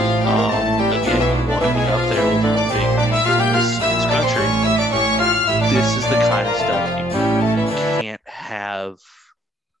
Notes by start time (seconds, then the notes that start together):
Already playing: A1 A2 F3 A3 C4 E4 F4 F5
0.24 G3 C4 G4 G5
0.38 A#3 A#4 A#5
0.51 A1 A2 A3 C4 A4 A5
0.78 G3 C4 G4 G5
0.93 E3 E4 E5
1.02 B1 B2 G#3 D4 E4 F4
1.06 B2 F3 F5
1.20 E3 E4 E5
1.33 D4
1.47 D3 D4 D5
1.60 B1 B2 E3 D4 E4 E5
1.74 G#3 G#4 G#5
1.88 F3 D4 F4 F5
2.12 A3 C4 E4
2.16 A1 A2 E3 C4 E5
2.43 D3 C4 D4 D5
2.56 D4 D5 D6
2.68 A#1 A#2 C4 D4 G4 C5 C6
2.97 D4 G4 D5 D6
3.11 E4 E5 E6
3.25 A#1 A#2 F4 G4 F5 F6
3.40 G4 G5 G6
3.54 F4 G4 F5 F6
3.79 A#1 A#2 D4 E4 G4 E5 E6
4.09 D4 G4 D5 D6
4.23 C4 C5 C6
4.34 A1 A2 C#4 E4 G4 A4 C#5 C#6
4.64 E4 G4 E5 E6
4.78 D4 D5 D6
4.92 A1 A2 C#4 G4 C#5 C#6
5.20 F4 G4 F5 F6
5.47 A1 A2 E4 G4 E5 E6
5.61 D4 D5 D6
5.74 C#4 G4 C#5 C#6
6.00 A#1 A#2 D4 F4 D5 D6
6.30 C4 C5 C6
6.45 A#3 A#4 A#5
6.58 F1 F2 A3 A4 A5
6.72 G3 G4 G5
6.85 F3 F4 F5
7.10 G3 A3 C#4 E4 G5
7.14 A1 A2 C#4 G4
7.42 A3 A4 A5
7.56 E3 E4 E5
7.66 A3 D4 E5
7.70 D2 D3 E3 D4 E4